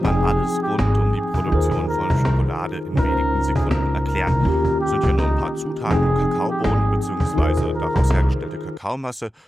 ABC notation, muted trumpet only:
X:1
M:4/4
L:1/16
Q:"Swing 16ths" 1/4=82
K:Fm
V:1 name="Muted trumpet"
A3 G A2 A4 B3 z3 | B3 A B2 B4 G2 E2 z2 | A3 G A2 A4 B3 z3 |]